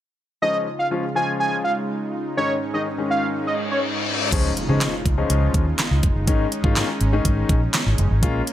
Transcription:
0.42 C#3 F3 G#3 C#4 D#4 F4 D#5
0.79 F5
0.91 F3 G#3 C#4 F4
1.15 F3 G#3 C#4 F4 G#5
1.40 G#5
1.64 F5
2.37 G#2 D#3 G#3 C#4 D#4 C#5
2.74 D#3 G#3 C#4 D#4 D#5
2.98 D#3 G#3 C#4 D#4
3.11 F5
3.35 reverse cymbal
3.47 D#5
3.71 C#5
4.32 C#2 C#3 F3 G#3 C#4 D#4 F4, kick, closed hi-hat, crash, impact
4.57 closed hi-hat
4.69 C#3 F3 G#3 C#4 D#4
4.81 snare, clap, closed hi-hat
5.05 C#2, kick, closed hi-hat
5.18 F3 G#3 C#4 D#4
5.30 C#2, closed hi-hat
5.54 D#2, kick, closed hi-hat
5.79 snare, clap, closed hi-hat
5.91 C#2
6.03 F1, kick, closed hi-hat
6.16 F#1
6.27 G#1 D#3 G#3 C#4 D#4, kick, closed hi-hat
6.52 closed hi-hat
6.64 G#2 D#3 G#3 C#4 F4, kick
6.76 snare, clap, closed hi-hat
7.01 G#1, closed hi-hat
7.13 D#3 G#3 C#4 D#4
7.25 G#1, kick, closed hi-hat
7.49 A#1, kick, closed hi-hat
7.74 snare, clap, closed hi-hat
7.86 G#1
7.98 F#1, closed hi-hat
8.11 G#1
8.22 A#1 G#3 A#3 C#4 F4, kick, closed hi-hat
8.47 closed hi-hat

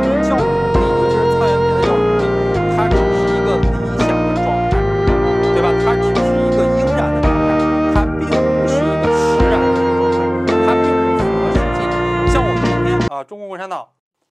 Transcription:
Already playing: C2 C3 E3 A#3 C4 E4 G#4 A#4 C5 D#5
0.03 D#4, closed hi-hat
0.38 F#1 A#4, closed hi-hat
0.74 F1 C3 F3 G3 G#3 C4 F4 C5, kick, closed hi-hat
0.81 G#3
1.10 closed hi-hat
1.47 closed hi-hat
1.82 A#1 A#2 D#3 G#3 A#3 C4 D#4 G#4 A#4, cross-stick, closed hi-hat
2.19 G4, closed hi-hat
2.54 G#1 F4, closed hi-hat
2.90 A#1 A#2 F#3 G3 A#3 D#4 G4 A#4, kick, closed hi-hat
2.97 G3
3.27 closed hi-hat
3.63 kick, cross-stick, closed hi-hat
3.99 A#1 A#2 F3 A#3 D#4 F4 D5, cross-stick, closed hi-hat
4.36 F4, closed hi-hat
4.71 G#1 G4, kick, closed hi-hat
5.07 A#1 A#3 D4 F4 D5, kick, closed hi-hat
5.43 closed hi-hat
5.80 closed hi-hat
6.15 A#2 A#3 C4 D4 F4 F5, cross-stick, closed hi-hat
6.52 closed hi-hat
6.87 D2 D4, closed hi-hat
7.23 D#2 D#3 G3 A#3 D#4 G4 A#4 D#5, kick, closed hi-hat
7.60 closed hi-hat
7.96 kick, cross-stick, closed hi-hat
8.31 A#3 C4 D#4 G4 D#5, cross-stick, closed hi-hat
8.68 D#4, closed hi-hat
9.03 D#2 A#4, closed hi-hat
9.39 F2 D#3 F3 C4 D#4 F4 C5, kick, closed hi-hat
9.76 closed hi-hat
10.12 closed hi-hat
10.47 A3 D#4 F4 D#5, cross-stick, closed hi-hat
10.51 A4
10.84 closed hi-hat
11.19 A1 G4, closed hi-hat
11.54 A#1 A#2 D3 F3 A#3 D4 F4 A#4 C#5, kick, closed hi-hat
11.62 D5
11.91 closed hi-hat
12.27 kick, cross-stick, closed hi-hat
12.62 A#3 D4 F4 A#4, snare
13.00 snare

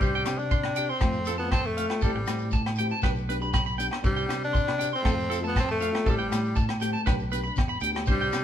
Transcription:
0.00 C2 G3 C4 D4 G4 C5, kick, shekere
0.15 G5
0.25 C3 C4 D4 G4, cross-stick, closed hi-hat, low agogo, shekere
0.39 D4, shekere
0.51 C6, kick, shekere
0.63 cross-stick, low agogo
0.76 D4 G4 G5, closed hi-hat, shekere
0.89 C4 C6, shekere
1.00 F2 A3 C4 F4, muted clean electric guitar stroke, kick, cross-stick, low agogo, shekere
1.12 shekere
1.25 A3 C4 F4 A4, closed hi-hat, shekere
1.38 B3 C4 F4 A5, shekere
1.51 C4 A5, kick, cross-stick, low agogo, shekere
1.65 A3, shekere
1.77 A3 C4 F4 F5, closed hi-hat
1.89 C4 F4, cross-stick, low agogo
2.01 A1 E3 G3 A3 C4 G4 A4, kick, shekere
2.16 muted clean electric guitar stroke
2.26 A2 E3 A3 C4 G4, cross-stick, closed hi-hat, low agogo, shekere
2.38 shekere
2.51 A5, kick, shekere
2.66 cross-stick, low agogo
2.76 E3 A3 G5, closed hi-hat, shekere
2.80 C4 G4
2.90 A5, shekere
3.02 B1 D4 G4 B4, muted nylon-string guitar stroke, kick, cross-stick, low agogo, shekere
3.16 shekere
3.28 B3 D4 G4 B4, closed hi-hat
3.40 D4 G4 B5, shekere
3.53 B5, kick, cross-stick, low agogo, shekere
3.66 B5, shekere
3.78 B3 D4 G4 G5, closed hi-hat, shekere
3.91 D4, cross-stick, low agogo
4.02 C2 G3 C4 D4 G4, muted clean electric guitar stroke, kick, shekere
4.16 G5
4.26 C3 C4 D4 G4, low agogo
4.30 cross-stick, closed hi-hat, shekere
4.43 D4, shekere
4.53 C6, kick, shekere
4.68 cross-stick, low agogo
4.78 C4 D4 G4 G5, closed hi-hat, shekere
4.93 C4 C6, shekere
5.02 F2 F3 A3 C4 F4 A4, kick, cross-stick, low agogo
5.08 shekere
5.20 shekere
5.29 F3 A3 C4 F4 A4, closed hi-hat, shekere
5.40 A3 C4 F4 A5, shekere
5.47 B3
5.56 C4 A5, kick, cross-stick, low agogo, shekere
5.69 A3 A5, shekere
5.79 F3 A3 C4 F4 F5, closed hi-hat, shekere
5.92 A3 F4, muted nylon-string guitar stroke, cross-stick, low agogo
6.04 A1 E3 A3 C4 G4 A4, kick, shekere
6.10 G3
6.19 G5, shekere
6.29 A2 E3 A3 G4, muted nylon-string guitar stroke, cross-stick, closed hi-hat, low agogo, shekere
6.45 shekere
6.56 A5, kick, shekere
6.69 cross-stick, low agogo, shekere
6.80 A3 C4 G4 G5, muted nylon-string guitar stroke, closed hi-hat, shekere
6.93 A5, shekere
7.06 B1 D4 G4 B4, muted nylon-string guitar stroke, kick, cross-stick, low agogo, shekere
7.20 shekere
7.32 B3 D4 G4 B4, closed hi-hat, shekere
7.44 D4 B5, shekere
7.56 E2, kick, cross-stick, low agogo, shekere
7.68 B5, shekere
7.80 D2 B3 D4 G4 G5, closed hi-hat, shekere
7.94 D4 G4, cross-stick, low agogo, shekere
8.06 C2 C4 D4 G4 C5, kick, shekere
8.11 G3
8.21 G5
8.32 C3 C4 D4 G4, cross-stick, closed hi-hat, low agogo, shekere

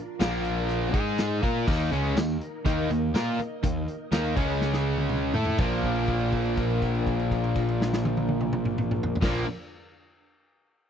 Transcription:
Already playing: D4 F4 A#4 D5
0.20 A#1 A#2 F3 A#3, snare, closed hi-hat, tambourine
0.45 closed hi-hat
0.69 closed hi-hat
0.93 G#2 G#3 D#4 G#4 D#5, kick, closed hi-hat
1.18 snare, closed hi-hat, tambourine
1.42 A#2 A#3 F4 A#4, kick, closed hi-hat
1.67 D#2 D#3 A#3 D#4 A#4 D#5, kick, crash
1.91 C#2 C#3 G#3 C#4, closed hi-hat
2.16 D#2 D#3 A#3, snare, closed hi-hat, tambourine
2.41 closed hi-hat
2.65 D#2 D#3 A#3 D#4, kick, closed hi-hat
2.90 D#2 D#3 A#3, closed hi-hat
3.14 A#2 A#3 F4 A#4, snare, closed hi-hat, tambourine
3.39 muted overdriven electric guitar stroke, muted distorted electric guitar stroke, muted picked electric bass stroke, closed hi-hat
3.64 D#2 D#3 A#3, kick, closed hi-hat
3.88 closed hi-hat
4.12 D#2 D#3 A#3 D#4, snare, closed hi-hat, tambourine
4.36 C#2 C#3 G#3 C#4 G#4 C#5, kick, crash
4.61 snare
4.73 snare
4.98 high tom
5.09 mid tom
5.34 A2 A3 E4 A4, floor tom
5.45 floor tom
5.58 A#1 A#2 F3 A#3 D4 D#4 F#4, kick, crash
5.62 F4
5.75 D4 F4 A#4 D5
5.83 kick, crash
5.96 crash
6.07 kick, crash
6.20 crash
6.32 kick, crash
6.45 crash
6.57 kick, crash
6.70 crash
6.82 kick, crash
6.95 crash
7.07 kick, crash
7.19 crash
7.31 kick, crash
7.44 crash
7.56 kick, crash
7.68 crash
7.82 snare
7.93 snare
8.05 high tom
8.17 high tom
8.29 high tom
8.41 mid tom
8.53 mid tom
8.65 mid tom
8.78 mid tom
8.91 mid tom
9.03 floor tom
9.15 floor tom
9.21 A#1 A#2 F3 A#3 D4 F4 A#4 D5, kick, snare, crash

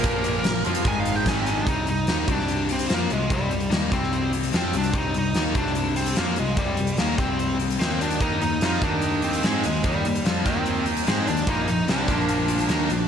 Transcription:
Already playing: F4 G4 A#4 D5
0.03 A#1 A#2 F3 A#3, kick, closed hi-hat
0.24 closed hi-hat
0.44 A#1 A#2 F3, snare, closed hi-hat
0.65 F2 F3 C4 F4, closed hi-hat
0.75 closed hi-hat
0.84 G#1 G#2 D#3 G#3 D#4 G#4 D#5 G#5, kick, closed hi-hat
1.00 F5
1.05 closed hi-hat
1.16 G5
1.26 G#5, kick, snare, closed hi-hat
1.30 C4
1.41 G#5
1.46 closed hi-hat
1.50 D4
1.66 C2 C3 G3 C4 D#4, kick, closed hi-hat
1.87 C2 C3 G3 D#4, closed hi-hat
2.07 D#2 D#3 A#3 D#4, snare, closed hi-hat
2.27 C2 C3 G3 C4, kick, closed hi-hat
2.32 D4
2.39 snare
2.48 closed hi-hat
2.69 C4, closed hi-hat
2.79 closed hi-hat
2.89 F2 F3 C4 F4, snare, closed hi-hat
2.94 A#3
3.10 C2 C3 G3 G#3, closed hi-hat
3.30 C2 C3 G3 C4, kick, closed hi-hat
3.49 C2 C3 G3, closed hi-hat
3.60 closed hi-hat
3.70 D#2 D#3 A#3 D#4, snare, closed hi-hat
3.91 C2 C3 G3 C4, kick, closed hi-hat
4.03 snare
4.13 closed hi-hat
4.33 closed hi-hat
4.43 closed hi-hat
4.53 F2 F3 C4 F4, snare, closed hi-hat
4.73 C2 C3 G3, closed hi-hat
4.78 D4
4.83 closed hi-hat
4.93 C2 C3 G3 C4, kick, closed hi-hat
4.98 D#4
5.14 C2 C3 G3 D#4, closed hi-hat
5.34 D#2 D#3 A#3 D#4, snare, closed hi-hat
5.54 C2 C3 G3 C4 D4, kick, closed hi-hat
5.67 snare
5.75 closed hi-hat
5.96 C4, closed hi-hat
6.06 closed hi-hat
6.16 F2 F3 A#3 C4 F4, snare, closed hi-hat
6.36 C2 C3 G3 G#3, closed hi-hat
6.57 C2 C3 G3 C4, kick, closed hi-hat
6.77 C2 C3 G3, closed hi-hat
6.87 closed hi-hat
6.97 D#2 D#3 A#3 D#4, snare, closed hi-hat
7.17 C2 C3 G3 C4, kick, closed hi-hat
7.39 closed hi-hat
7.60 closed hi-hat
7.70 closed hi-hat
7.80 D#2 D#3 A#3 C4 D#4, snare, closed hi-hat
8.01 D4, closed hi-hat
8.11 closed hi-hat
8.21 D#2 D#3 A#3 D#4, kick, closed hi-hat
8.42 D#2 D#3 A#3 D#4, closed hi-hat
8.61 F2 F3 C4 D#4 F4, snare, closed hi-hat
8.82 D#2 D#3 A#3 D4 D#4, kick, closed hi-hat
9.02 closed hi-hat
9.22 C4, closed hi-hat
9.33 closed hi-hat
9.43 G#2 G#3 D#4 G#4, snare, closed hi-hat
9.63 D#2 D#3 G#3 A#3, closed hi-hat
9.84 D#2 D#3 G3 A#3 D#4, kick, closed hi-hat
10.05 D#2 D#3 A#3, closed hi-hat
10.15 closed hi-hat
10.25 F2 F3 C4 F4, snare, closed hi-hat
10.45 D#2 D#3 A#3 C4 D#4, kick, closed hi-hat
10.66 closed hi-hat
10.86 closed hi-hat
10.97 closed hi-hat
11.06 G#2 G#3 C4 D#4 G#4, snare, closed hi-hat
11.27 D#2 D#3 A#3 D4, closed hi-hat
11.37 closed hi-hat
11.47 A#1 A#2 F3 A#3 D#4, kick, closed hi-hat
11.67 A#1 A#2 F3 D#4, closed hi-hat
11.88 C2 C3 G3 C4 D4, snare, closed hi-hat
12.07 A#1 A#2 F3 A#3, kick, closed hi-hat
12.20 snare
12.29 closed hi-hat
12.48 closed hi-hat
12.59 closed hi-hat
12.68 D#2 D#3 A#3 D#4, snare, closed hi-hat
12.89 A#1 A#2 F3, closed hi-hat

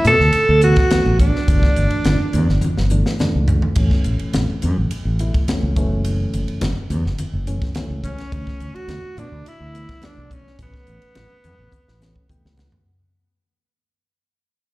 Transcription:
Already playing: B2 E3 A3 C#4
0.05 B2 A4, hi-hat pedal, ride, high conga
0.20 D2, snare
0.33 muted fingered electric bass stroke, hi-hat pedal, ride, muted conga
0.49 D2
0.61 B2 E3 A3 B3 F#4, hi-hat pedal, ride
0.76 kick, snare, ride
0.90 B2 E3 A3 B3, snare, hi-hat pedal, ride, muted conga, high conga
1.06 A1
1.19 D4, kick, hi-hat pedal, ride
1.36 snare
1.48 G1 B2 E3 A3 D4, kick, hi-hat pedal, ride
1.63 kick, snare
1.76 G1, hi-hat pedal, ride, muted conga
1.90 ride
2.04 G1, snare, hi-hat pedal, ride, high conga
2.33 E2, hi-hat pedal, ride, high conga
2.49 G1, snare
2.61 muted fingered electric bass stroke, hi-hat pedal, high tom, muted conga, high conga
2.77 G1, snare
2.90 B2 E3 A3 D4, hi-hat pedal
3.06 snare
3.19 B2 E3 A3 D4, snare, hi-hat pedal, muted conga, high conga
3.35 C#2
3.48 floor tom, hi-hat pedal
3.62 floor tom
3.75 A1 B2 E3 A3 C#4, kick, hi-hat pedal, ride, crash, muted conga
3.91 kick, snare
4.04 A1, hi-hat pedal, ride, muted conga
4.19 muted fingered electric bass stroke, ride
4.33 A1, snare, hi-hat pedal, ride, high conga
4.62 F#2, hi-hat pedal, ride, high conga
4.78 A1
4.91 muted fingered electric bass stroke, hi-hat pedal, ride, muted conga
5.05 A1
5.19 B2 E3 A3 E4, hi-hat pedal, ride
5.34 kick, ride
5.48 B2 E3 A3 C#4, snare, hi-hat pedal, ride, muted conga, high conga
5.63 C#2
5.76 F#1 B2 E3 A3 C#4, kick, hi-hat pedal, ride
6.05 hi-hat pedal, ride, muted conga
6.34 F#1, hi-hat pedal, ride, muted conga
6.48 muted fingered electric bass stroke, ride
6.61 F#1, snare, hi-hat pedal, ride, high conga
6.77 muted fingered electric bass stroke
6.90 E2, hi-hat pedal, ride, high conga
7.05 F#1, snare
7.18 hi-hat pedal, ride, muted conga, high conga
7.33 F#1
7.47 B2 E3 A3 C#4, hi-hat pedal, ride
7.62 kick, snare, ride
7.75 B2 E3 A3 C#4, snare, hi-hat pedal, ride, muted conga, high conga
7.90 C#2
8.04 C#4, kick, hi-hat pedal, ride
8.18 snare, ride
8.32 D2 B2 E3 A3 C#4, kick, hi-hat pedal, ride, muted conga
8.47 kick, snare
8.60 D2, hi-hat pedal, ride, muted conga
8.75 F#4, muted fingered electric bass stroke, ride
8.88 D2, snare, hi-hat pedal, ride, high conga
9.03 muted fingered electric bass stroke
9.17 B2 D4, hi-hat pedal, ride, high conga
9.32 D2
9.45 E4, muted fingered electric bass stroke, hi-hat pedal, ride, muted conga
9.60 D2
9.74 B2 E3 A3 B3, hi-hat pedal, ride
9.89 kick, snare, ride
10.02 B2 E3 A3 D4, snare, hi-hat pedal, ride, muted conga, high conga
10.17 B1
10.31 C#4, kick, hi-hat pedal, ride
10.47 snare
10.58 A1 B2 E3 A3 B3 C#4, kick, hi-hat pedal, ride
10.63 B3
10.74 kick, snare
10.87 A1, hi-hat pedal, ride, muted conga
11.02 muted fingered electric bass stroke, ride
11.15 A1, snare, hi-hat pedal, ride, high conga
11.44 F#2, hi-hat pedal, ride, high conga
11.59 A1
11.72 kick, hi-hat pedal, muted conga, high conga
11.88 A1, snare
12.01 B2 E3 A3 C#4, snare, hi-hat pedal
12.16 kick
12.29 B2 E3 A3 B3 G5, kick, hi-hat pedal, muted conga, high conga
12.45 C#2, snare
12.57 F#5, snare, hi-hat pedal, low conga
12.72 floor tom

